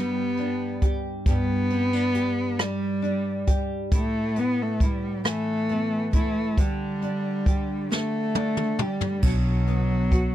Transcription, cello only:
0, 0, Header, 1, 2, 480
1, 0, Start_track
1, 0, Key_signature, 1, "major"
1, 0, Tempo, 885740
1, 684, Time_signature, 6, 3, 24, 8
1, 5607, End_track
2, 0, Start_track
2, 0, Title_t, "Cello"
2, 0, Program_c, 0, 42
2, 0, Note_on_c, 0, 59, 72
2, 443, Note_off_c, 0, 59, 0
2, 697, Note_on_c, 0, 59, 98
2, 1422, Note_on_c, 0, 55, 76
2, 1430, Note_off_c, 0, 59, 0
2, 1953, Note_off_c, 0, 55, 0
2, 2137, Note_on_c, 0, 57, 79
2, 2379, Note_on_c, 0, 59, 78
2, 2387, Note_off_c, 0, 57, 0
2, 2504, Note_on_c, 0, 57, 68
2, 2512, Note_off_c, 0, 59, 0
2, 2627, Note_on_c, 0, 55, 65
2, 2635, Note_off_c, 0, 57, 0
2, 2856, Note_off_c, 0, 55, 0
2, 2861, Note_on_c, 0, 57, 78
2, 3311, Note_off_c, 0, 57, 0
2, 3335, Note_on_c, 0, 57, 71
2, 3575, Note_on_c, 0, 55, 67
2, 3583, Note_off_c, 0, 57, 0
2, 4290, Note_off_c, 0, 55, 0
2, 4298, Note_on_c, 0, 57, 83
2, 4773, Note_on_c, 0, 55, 73
2, 4781, Note_off_c, 0, 57, 0
2, 5012, Note_on_c, 0, 54, 79
2, 5020, Note_off_c, 0, 55, 0
2, 5607, Note_off_c, 0, 54, 0
2, 5607, End_track
0, 0, End_of_file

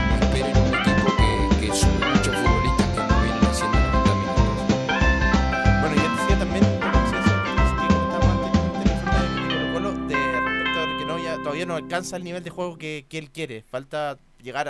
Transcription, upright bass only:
0, 0, Header, 1, 3, 480
1, 0, Start_track
1, 0, Key_signature, 0, "major"
1, 0, Tempo, 320513
1, 1769, Time_signature, 4, 2, 24, 8
1, 21510, End_track
2, 0, Start_track
2, 0, Title_t, "Upright bass"
2, 0, Program_c, 0, 32
2, 328, Note_on_c, 0, 36, 92
2, 593, Note_off_c, 0, 36, 0
2, 819, Note_on_c, 0, 43, 89
2, 1079, Note_off_c, 0, 43, 0
2, 1292, Note_on_c, 0, 29, 90
2, 1554, Note_off_c, 0, 29, 0
2, 1778, Note_on_c, 0, 31, 97
2, 2037, Note_off_c, 0, 31, 0
2, 2253, Note_on_c, 0, 38, 91
2, 2514, Note_off_c, 0, 38, 0
2, 2739, Note_on_c, 0, 40, 90
2, 2996, Note_off_c, 0, 40, 0
2, 3213, Note_on_c, 0, 31, 91
2, 3472, Note_off_c, 0, 31, 0
2, 3695, Note_on_c, 0, 29, 92
2, 3953, Note_off_c, 0, 29, 0
2, 4166, Note_on_c, 0, 29, 92
2, 4427, Note_off_c, 0, 29, 0
2, 4649, Note_on_c, 0, 36, 93
2, 4908, Note_off_c, 0, 36, 0
2, 5110, Note_on_c, 0, 38, 87
2, 5376, Note_off_c, 0, 38, 0
2, 5596, Note_on_c, 0, 36, 99
2, 5859, Note_off_c, 0, 36, 0
2, 6075, Note_on_c, 0, 43, 95
2, 6338, Note_off_c, 0, 43, 0
2, 6551, Note_on_c, 0, 45, 96
2, 6815, Note_off_c, 0, 45, 0
2, 7033, Note_on_c, 0, 48, 90
2, 7296, Note_off_c, 0, 48, 0
2, 7506, Note_on_c, 0, 36, 94
2, 7772, Note_off_c, 0, 36, 0
2, 7991, Note_on_c, 0, 36, 89
2, 8254, Note_off_c, 0, 36, 0
2, 8470, Note_on_c, 0, 43, 87
2, 8734, Note_off_c, 0, 43, 0
2, 8950, Note_on_c, 0, 46, 98
2, 9213, Note_off_c, 0, 46, 0
2, 9426, Note_on_c, 0, 36, 88
2, 9623, Note_off_c, 0, 36, 0
2, 9724, Note_on_c, 0, 40, 91
2, 9842, Note_off_c, 0, 40, 0
2, 9910, Note_on_c, 0, 43, 89
2, 10106, Note_off_c, 0, 43, 0
2, 10392, Note_on_c, 0, 46, 91
2, 10587, Note_off_c, 0, 46, 0
2, 10877, Note_on_c, 0, 43, 93
2, 11071, Note_off_c, 0, 43, 0
2, 11346, Note_on_c, 0, 36, 97
2, 11543, Note_off_c, 0, 36, 0
2, 11830, Note_on_c, 0, 40, 91
2, 12026, Note_off_c, 0, 40, 0
2, 12312, Note_on_c, 0, 43, 85
2, 12508, Note_off_c, 0, 43, 0
2, 12789, Note_on_c, 0, 40, 87
2, 12986, Note_off_c, 0, 40, 0
2, 13272, Note_on_c, 0, 36, 97
2, 13441, Note_off_c, 0, 36, 0
2, 13657, Note_on_c, 0, 36, 90
2, 19114, Note_off_c, 0, 36, 0
2, 21510, End_track
3, 0, Start_track
3, 0, Title_t, "Muted upright bass strokes"
3, 162, Note_on_c, 9, 29, 73
3, 312, Note_off_c, 9, 29, 0
3, 632, Note_on_c, 9, 29, 72
3, 782, Note_off_c, 9, 29, 0
3, 1112, Note_on_c, 9, 29, 70
3, 1262, Note_off_c, 9, 29, 0
3, 1601, Note_on_c, 9, 29, 73
3, 1751, Note_off_c, 9, 29, 0
3, 2083, Note_on_c, 9, 29, 73
3, 2233, Note_off_c, 9, 29, 0
3, 2562, Note_on_c, 9, 29, 74
3, 2712, Note_off_c, 9, 29, 0
3, 3045, Note_on_c, 9, 29, 71
3, 3195, Note_off_c, 9, 29, 0
3, 3509, Note_on_c, 9, 29, 68
3, 3658, Note_off_c, 9, 29, 0
3, 3993, Note_on_c, 9, 29, 74
3, 4143, Note_off_c, 9, 29, 0
3, 4472, Note_on_c, 9, 29, 71
3, 4622, Note_off_c, 9, 29, 0
3, 4943, Note_on_c, 9, 29, 69
3, 5093, Note_off_c, 9, 29, 0
3, 5409, Note_on_c, 9, 29, 73
3, 5558, Note_off_c, 9, 29, 0
3, 5899, Note_on_c, 9, 29, 72
3, 6049, Note_off_c, 9, 29, 0
3, 6381, Note_on_c, 9, 29, 72
3, 6530, Note_off_c, 9, 29, 0
3, 6863, Note_on_c, 9, 29, 71
3, 7013, Note_off_c, 9, 29, 0
3, 7332, Note_on_c, 9, 29, 69
3, 7481, Note_off_c, 9, 29, 0
3, 7804, Note_on_c, 9, 29, 72
3, 7954, Note_off_c, 9, 29, 0
3, 8288, Note_on_c, 9, 29, 76
3, 8438, Note_off_c, 9, 29, 0
3, 8779, Note_on_c, 9, 29, 75
3, 8929, Note_off_c, 9, 29, 0
3, 9254, Note_on_c, 9, 29, 72
3, 9403, Note_off_c, 9, 29, 0
3, 10213, Note_on_c, 9, 29, 73
3, 10362, Note_off_c, 9, 29, 0
3, 10693, Note_on_c, 9, 29, 73
3, 10842, Note_off_c, 9, 29, 0
3, 11182, Note_on_c, 9, 29, 73
3, 11332, Note_off_c, 9, 29, 0
3, 11667, Note_on_c, 9, 29, 67
3, 11817, Note_off_c, 9, 29, 0
3, 12142, Note_on_c, 9, 29, 68
3, 12292, Note_off_c, 9, 29, 0
3, 12615, Note_on_c, 9, 29, 70
3, 12764, Note_off_c, 9, 29, 0
3, 13096, Note_on_c, 9, 29, 73
3, 13246, Note_off_c, 9, 29, 0
3, 21510, End_track
0, 0, End_of_file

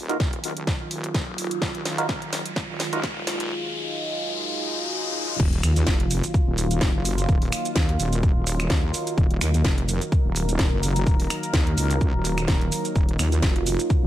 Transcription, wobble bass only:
0, 0, Header, 1, 2, 480
1, 0, Start_track
1, 0, Key_signature, -6, "minor"
1, 0, Tempo, 472441
1, 1644, Time_signature, 4, 2, 24, 8
1, 14293, End_track
2, 0, Start_track
2, 0, Title_t, "Wobble bass"
2, 0, Program_c, 0, 39
2, 0, Note_on_c, 0, 27, 95
2, 186, Note_off_c, 0, 27, 0
2, 203, Note_on_c, 0, 27, 96
2, 426, Note_off_c, 0, 27, 0
2, 443, Note_on_c, 0, 37, 94
2, 666, Note_off_c, 0, 37, 0
2, 924, Note_on_c, 0, 27, 98
2, 1274, Note_off_c, 0, 27, 0
2, 1295, Note_on_c, 0, 27, 97
2, 1514, Note_off_c, 0, 27, 0
2, 1643, Note_on_c, 0, 27, 97
2, 1866, Note_off_c, 0, 27, 0
2, 1884, Note_on_c, 0, 37, 94
2, 2234, Note_off_c, 0, 37, 0
2, 2255, Note_on_c, 0, 30, 99
2, 2474, Note_off_c, 0, 30, 0
2, 2736, Note_on_c, 0, 27, 96
2, 3067, Note_off_c, 0, 27, 0
2, 3083, Note_on_c, 0, 27, 98
2, 3306, Note_off_c, 0, 27, 0
2, 3324, Note_on_c, 0, 27, 99
2, 3564, Note_off_c, 0, 27, 0
2, 5484, Note_on_c, 0, 27, 96
2, 5707, Note_off_c, 0, 27, 0
2, 5725, Note_on_c, 0, 39, 93
2, 5947, Note_off_c, 0, 39, 0
2, 5964, Note_on_c, 0, 29, 96
2, 6314, Note_off_c, 0, 29, 0
2, 6576, Note_on_c, 0, 27, 97
2, 6907, Note_off_c, 0, 27, 0
2, 6924, Note_on_c, 0, 27, 100
2, 7034, Note_off_c, 0, 27, 0
2, 7056, Note_on_c, 0, 30, 99
2, 7387, Note_off_c, 0, 30, 0
2, 7403, Note_on_c, 0, 27, 98
2, 7626, Note_off_c, 0, 27, 0
2, 7884, Note_on_c, 0, 39, 98
2, 8107, Note_off_c, 0, 39, 0
2, 8125, Note_on_c, 0, 27, 94
2, 8475, Note_off_c, 0, 27, 0
2, 8497, Note_on_c, 0, 27, 96
2, 8827, Note_off_c, 0, 27, 0
2, 8844, Note_on_c, 0, 39, 100
2, 9067, Note_off_c, 0, 39, 0
2, 9324, Note_on_c, 0, 27, 93
2, 9547, Note_off_c, 0, 27, 0
2, 9564, Note_on_c, 0, 39, 93
2, 9787, Note_off_c, 0, 39, 0
2, 9803, Note_on_c, 0, 29, 97
2, 10154, Note_off_c, 0, 29, 0
2, 10415, Note_on_c, 0, 27, 99
2, 10747, Note_off_c, 0, 27, 0
2, 10764, Note_on_c, 0, 27, 101
2, 10874, Note_off_c, 0, 27, 0
2, 10896, Note_on_c, 0, 30, 97
2, 11227, Note_off_c, 0, 30, 0
2, 11243, Note_on_c, 0, 27, 96
2, 11466, Note_off_c, 0, 27, 0
2, 11723, Note_on_c, 0, 39, 99
2, 11946, Note_off_c, 0, 39, 0
2, 11964, Note_on_c, 0, 37, 98
2, 12315, Note_off_c, 0, 37, 0
2, 12336, Note_on_c, 0, 27, 96
2, 12667, Note_off_c, 0, 27, 0
2, 12684, Note_on_c, 0, 27, 97
2, 12907, Note_off_c, 0, 27, 0
2, 13164, Note_on_c, 0, 27, 97
2, 13387, Note_off_c, 0, 27, 0
2, 13405, Note_on_c, 0, 39, 96
2, 13627, Note_off_c, 0, 39, 0
2, 13644, Note_on_c, 0, 29, 98
2, 13994, Note_off_c, 0, 29, 0
2, 14256, Note_on_c, 0, 27, 98
2, 14293, Note_off_c, 0, 27, 0
2, 14293, End_track
0, 0, End_of_file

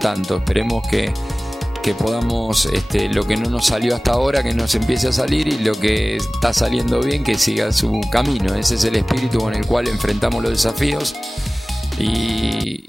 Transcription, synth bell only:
0, 0, Header, 1, 2, 480
1, 0, Start_track
1, 0, Key_signature, 6, "major"
1, 0, Tempo, 458015
1, 492, Time_signature, 4, 2, 24, 8
1, 13247, End_track
2, 0, Start_track
2, 0, Title_t, "Synth bell"
2, 0, Program_c, 0, 98
2, 639, Note_on_c, 0, 80, 84
2, 713, Note_off_c, 0, 80, 0
2, 730, Note_on_c, 0, 80, 79
2, 826, Note_off_c, 0, 80, 0
2, 879, Note_on_c, 0, 80, 69
2, 938, Note_off_c, 0, 80, 0
2, 2650, Note_on_c, 0, 85, 80
2, 2747, Note_off_c, 0, 85, 0
2, 2799, Note_on_c, 0, 85, 69
2, 2858, Note_off_c, 0, 85, 0
2, 3129, Note_on_c, 0, 80, 86
2, 3280, Note_off_c, 0, 80, 0
2, 3760, Note_on_c, 0, 80, 86
2, 3852, Note_off_c, 0, 80, 0
2, 3997, Note_on_c, 0, 78, 91
2, 4090, Note_off_c, 0, 78, 0
2, 4571, Note_on_c, 0, 80, 85
2, 4721, Note_off_c, 0, 80, 0
2, 5051, Note_on_c, 0, 77, 83
2, 5147, Note_off_c, 0, 77, 0
2, 5200, Note_on_c, 0, 77, 73
2, 5258, Note_off_c, 0, 77, 0
2, 6491, Note_on_c, 0, 85, 81
2, 6587, Note_off_c, 0, 85, 0
2, 6641, Note_on_c, 0, 85, 74
2, 6699, Note_off_c, 0, 85, 0
2, 6972, Note_on_c, 0, 80, 83
2, 7121, Note_off_c, 0, 80, 0
2, 7601, Note_on_c, 0, 80, 91
2, 7692, Note_off_c, 0, 80, 0
2, 8319, Note_on_c, 0, 80, 88
2, 8393, Note_off_c, 0, 80, 0
2, 8410, Note_on_c, 0, 80, 79
2, 8507, Note_off_c, 0, 80, 0
2, 8561, Note_on_c, 0, 80, 72
2, 8619, Note_off_c, 0, 80, 0
2, 10330, Note_on_c, 0, 85, 80
2, 10426, Note_off_c, 0, 85, 0
2, 10478, Note_on_c, 0, 85, 73
2, 10538, Note_off_c, 0, 85, 0
2, 10810, Note_on_c, 0, 80, 87
2, 10961, Note_off_c, 0, 80, 0
2, 11441, Note_on_c, 0, 80, 91
2, 11532, Note_off_c, 0, 80, 0
2, 11680, Note_on_c, 0, 78, 86
2, 11772, Note_off_c, 0, 78, 0
2, 12250, Note_on_c, 0, 80, 80
2, 12401, Note_off_c, 0, 80, 0
2, 12731, Note_on_c, 0, 77, 85
2, 12827, Note_off_c, 0, 77, 0
2, 12880, Note_on_c, 0, 77, 74
2, 12938, Note_off_c, 0, 77, 0
2, 13247, End_track
0, 0, End_of_file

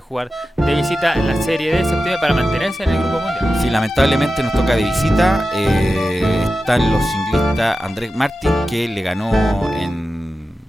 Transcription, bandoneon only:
0, 0, Header, 1, 2, 480
1, 0, Start_track
1, 0, Key_signature, -1, "minor"
1, 0, Tempo, 566038
1, 497, Time_signature, 4, 2, 24, 8
1, 3377, Tempo, 557621
1, 6737, Tempo, 570885
1, 9075, End_track
2, 0, Start_track
2, 0, Title_t, "Bandoneon"
2, 0, Program_c, 0, 23
2, 260, Note_on_c, 0, 76, 60
2, 367, Note_off_c, 0, 76, 0
2, 518, Note_on_c, 0, 77, 75
2, 957, Note_off_c, 0, 77, 0
2, 1003, Note_on_c, 0, 73, 61
2, 1217, Note_off_c, 0, 73, 0
2, 1238, Note_on_c, 0, 74, 64
2, 1343, Note_off_c, 0, 74, 0
2, 1461, Note_on_c, 0, 77, 74
2, 1908, Note_off_c, 0, 77, 0
2, 1956, Note_on_c, 0, 76, 74
2, 2185, Note_on_c, 0, 74, 62
2, 2195, Note_off_c, 0, 76, 0
2, 2291, Note_off_c, 0, 74, 0
2, 2420, Note_on_c, 0, 76, 73
2, 2777, Note_on_c, 0, 77, 75
2, 2789, Note_off_c, 0, 76, 0
2, 3140, Note_on_c, 0, 79, 72
2, 3148, Note_off_c, 0, 77, 0
2, 3247, Note_off_c, 0, 79, 0
2, 3370, Note_on_c, 0, 76, 80
2, 4058, Note_off_c, 0, 76, 0
2, 4101, Note_on_c, 0, 76, 82
2, 4826, Note_on_c, 0, 79, 81
2, 4838, Note_off_c, 0, 76, 0
2, 4931, Note_off_c, 0, 79, 0
2, 5075, Note_on_c, 0, 74, 76
2, 5179, Note_off_c, 0, 74, 0
2, 5310, Note_on_c, 0, 76, 76
2, 5639, Note_off_c, 0, 76, 0
2, 5673, Note_on_c, 0, 79, 74
2, 5723, Note_off_c, 0, 79, 0
2, 5795, Note_on_c, 0, 81, 85
2, 6232, Note_off_c, 0, 81, 0
2, 6258, Note_on_c, 0, 77, 78
2, 6258, Note_on_c, 0, 81, 75
2, 6261, Note_on_c, 0, 74, 76
2, 6411, Note_off_c, 0, 77, 0
2, 6411, Note_off_c, 0, 81, 0
2, 6412, Note_off_c, 0, 74, 0
2, 7213, Note_on_c, 0, 77, 73
2, 7215, Note_on_c, 0, 74, 76
2, 7217, Note_on_c, 0, 81, 73
2, 7366, Note_off_c, 0, 77, 0
2, 7368, Note_off_c, 0, 74, 0
2, 7368, Note_off_c, 0, 81, 0
2, 7951, Note_on_c, 0, 76, 73
2, 7951, Note_on_c, 0, 79, 75
2, 7951, Note_on_c, 0, 81, 78
2, 8101, Note_off_c, 0, 79, 0
2, 8102, Note_off_c, 0, 76, 0
2, 8102, Note_off_c, 0, 81, 0
2, 8196, Note_on_c, 0, 81, 69
2, 8413, Note_off_c, 0, 81, 0
2, 9075, End_track
0, 0, End_of_file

